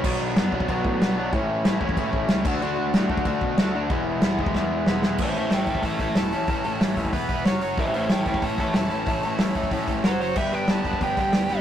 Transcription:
<<
  \new Staff \with { instrumentName = "Lead electric guitar" } { \time 4/4 \key e \mixolydian \tempo 4 = 186 r1 | r1 | r1 | r1 |
\key a \mixolydian <c'' e''>8 <c'' e''>8 <e'' g''>8 <e'' g''>8 <e'' a''>8 <e'' a''>8 a''4~ | a''4 r2. | <c'' e''>8 <c'' e''>8 <e'' g''>8 <e'' g''>8 <e'' a''>8 <e'' a''>8 a''4~ | a''4 r2 c''4 |
e''8 g''8 a''4 g''2 | }
  \new Staff \with { instrumentName = "Distorted electric guitar" } { \time 4/4 \key e \mixolydian <b, fis b d'>4 <b, fis b d'>8 <b, fis b d'>8 <b, fis b d'>4 <b, fis b d'>8 <b, fis b d'>8 | <a, e a cis' e'>4 <a, e a cis' e'>8 <a, e a cis' e'>8 <a, e a cis' e'>4 <a, e a cis' e'>8 <d a d' fis'>8 | <d a d' fis'>4 <d a d' fis'>8 <d a d' fis'>8 <d a d' fis'>4 <d a d' fis'>8 <d a d' fis'>8 | <e gis b e'>4 <e gis b e'>8 <e gis b e'>8 <e gis b e'>4 <e gis b e'>8 <e gis b e'>8 |
\key a \mixolydian <a, e a cis' e' a'>8 <a, e a cis' e' a'>8 <a, e a cis' e' a'>8 <a, e a cis' e' a'>8 <a, e a cis' e' a'>8 <a, e a cis' e' a'>8 <a, e a cis' e' a'>8 <a, e a cis' e' a'>8 | <a, e a cis' e' a'>8 <a, e a cis' e' a'>8 <a, e a cis' e' a'>8 <a, e a cis' e' a'>8 <e b e' b'>8 <e b e' b'>8 <fis cis' fis' cis''>8 <fis cis' fis' cis''>8 | <a, e a cis' e' a'>8 <a, e a cis' e' a'>8 <a, e a cis' e' a'>8 <a, e a cis' e' a'>8 <a, e a cis' e' a'>8 <a, e a cis' e' a'>8 <a, e a cis' e' a'>8 <a, e a cis' e' a'>8 | <a, e a cis' e' a'>8 <a, e a cis' e' a'>8 <a, e a cis' e' a'>8 <a, e a cis' e' a'>8 <a, e a cis' e' a'>8 <a, e a cis' e' a'>8 <fis cis' fis' cis''>8 <fis cis' fis' cis''>8 |
<g b d' g' b'>8 <g b d' g' b'>8 <g b d' g' b'>8 <g b d' g' b'>8 <g b d' g' b'>8 <g b d' g' b'>8 <g b d' g' b'>8 <g b d' g' b'>8 | }
  \new Staff \with { instrumentName = "Picked electric bass" } { \clef bass \time 4/4 \key e \mixolydian b,,8 b,,8 fis,8 b,,8 b,,8 a,8 b,,4 | a,,8 a,,8 a,,8 a,,8 a,4 cis,8 d,8 | d,8 d,8 a,8 d,8 d,8 b,8 d,4 | e,,8 e,,8 e,,8 e,,8 e,4 e,,8 e,,8 |
\key a \mixolydian a,,8 a,,8 a,,4 a,,8 a,,8 e,,8 a,,8 | a,,8 a,,8 a,,8 dis,8 e,,8 e,,8 fis,,8 fis,,8 | a,,8 a,,8 a,,4 a,,8 a,,8 e,,8 a,,8 | a,,8 a,,8 a,,8 a,,8 a,8 a,,8 fis,,8 fis,,8 |
g,,8 g,,8 g,,4 g,,8 g,,8 d,8 g,,8 | }
  \new DrumStaff \with { instrumentName = "Drums" } \drummode { \time 4/4 <cymc bd>4 <cymc sn>8 bd16 bd16 <cymc bd>8 bd8 <cymc sn>4 | <cymc bd>4 <cymc sn>8 bd16 bd16 <cymc bd>8 bd8 <cymc sn>8 <cymc bd>8 | cymc4 <cymc sn>8 bd16 bd16 <cymc bd>8 bd8 <cymc sn>4 | <cymc bd>4 <cymc sn>8 bd16 bd16 <bd sn>4 sn8 sn8 |
<cymc bd>8 hho8 <hho sn>8 <hho bd>16 bd16 <hho bd>8 <hho bd>8 <hho sn>8 hho8 | <hho bd>8 hho8 <hho sn>8 <hho bd>16 bd16 <hho bd>8 <hho bd>8 <hho sn>8 hho8 | <hho bd>8 hho8 <hho sn>8 <hho bd>16 bd16 <hho bd>8 <hho bd>8 <hho sn>8 hho8 | <hho bd>8 hho8 <hho sn>8 <hho bd>16 bd16 <hho bd>8 <hho bd>8 <hho sn>8 hho8 |
<cymc bd>8 hho8 <hho sn>8 <hho bd>16 bd16 <hho bd>8 <hho bd>8 <hho sn>8 hho8 | }
>>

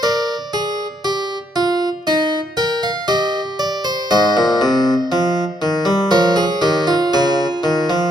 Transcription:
<<
  \new Staff \with { instrumentName = "Harpsichord" } { \time 4/4 \key aes \major \tempo 4 = 59 << { d''2 ees''8 g''16 f''16 ees''8 d''16 c''16 | ees''2 des''4 aes''4 | } \\ { bes'8 aes'8 g'8 f'8 ees'8 bes'8 g'4 | c''2 bes'16 aes'16 g'16 f'4~ f'16 | } >> }
  \new Staff \with { instrumentName = "Harpsichord" } { \clef bass \time 4/4 \key aes \major r1 | aes,16 bes,16 c8 f8 ees16 g16 f8 ees8 des8 ees16 f16 | }
>>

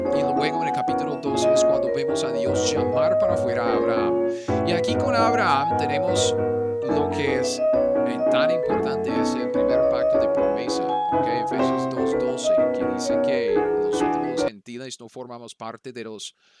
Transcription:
<<
  \new Staff \with { instrumentName = "Vibraphone" } { \time 4/4 \key b \major \tempo 4 = 199 cis''8 fis''8 e''8 gis''8 fis''4 r8 e''8~ | e''8 dis''8.~ dis''32 bis'32 cis''8 ais'4. cis''8 | b'8 ais'8 b'8 dis''4 cis''4 b'8 | ais'8 cis''4. r4. b'8~ |
b'8 cis''8 fis''8 e''8 gis''4 fis''8 cis''8 | b'8 ais'2. a'8 | b'8 e''8 dis''8 cis''4 r8 dis''4 | b'8 a'4. r4 b'16. b'32 cis''8 |
dis''8 cis''8 dis''8 cis''4 e''4 fis''8 | gis''2 r4. a'8 | b'8 e''8 dis''8 b'4 r8 cis''4 | ais'8 gis'4. r4 b'8 cis''8 | }
  \new Staff \with { instrumentName = "Grand piano" } { \time 4/4 \key b \major << { r1 | r1 | r1 | r1 |
r1 | r2 r8 d''8 fis''8 ais''8 | r1 | r1 |
r1 | r1 | r1 | r1 | } \\ { <e b cis' fis' gis'>16 <e b cis' fis' gis'>8 r16 <e b cis' fis' gis'>4~ <e b cis' fis' gis'>16 r8 <e b cis' fis' ais'>8. r8 | <ais, cis' e' gis'>16 <ais, cis' e' gis'>8 r16 <ais, cis' e' gis'>4 r8. <dis cis' e' g' ais'>8. r8 | <gis, b dis' fis' ais'>16 <gis, b dis' fis' ais'>8 r16 <gis, b dis' fis' gis'>4~ <gis, b dis' fis' gis'>16 r8 <gis, b dis' fis' ais'>8. r8 | <ais, cis' eis' gis' bis'>16 <ais, cis' eis' gis' bis'>8 r16 <ais, cis' eis' gis' cis''>4 r8. <a, cis' e' fis' g' b'>8. r8 |
<gis, b dis' fis' ais'>16 <gis, b dis' fis' ais'>8 r16 <gis, b dis' fis' ais'>4~ <gis, b dis' fis' ais'>16 r8 <gis, b dis' fis' ais'>8. r8 | <gis, b dis' fis' ais'>16 <gis, b dis' fis' ais'>8 r16 <gis, b dis' fis' ais'>4 r8. <fis, ais d' e' a'>8. r8 | <b, cis' dis' fis' gis'>4 r8 <b, cis' dis' fis' b'>8 r16 <b, cis' dis' fis' ais'>8. r16 <b, cis' dis' fis' gis'>8. | r8. <fis, a e' gis'>16 <fis, a e' fis'>8. r16 <b, cis' dis' a'>16 <b, cis' dis' a'>8. r8 <b, cis' dis' b'>16 r16 |
<e cis' fis' gis' b'>4 r8 <e cis' fis' gis' ais'>8 r16 <e cis' fis' gis' b'>8. r16 <e cis' fis' gis' b'>8. | r8. <cis dis' e' b'>16 <cis dis' e' b'>8. r16 <c e' fis' g' bes'>16 <c e' fis' g' c''>8. r8 <c e' fis' g' c''>16 r16 | <b, cis' dis' fis' ais'>4 r8 <b, cis' dis' fis' ais'>8 r16 <b, cis' dis' fis' ais'>8. r16 <b, cis' dis' fis' ais'>8. | r8. <e d' fis' gis'>16 <e d' fis' ais'>8. r16 <e d' fis' b'>16 <e d' fis' gis'>8. r8 <e d' fis' ais'>16 r16 | } >> }
>>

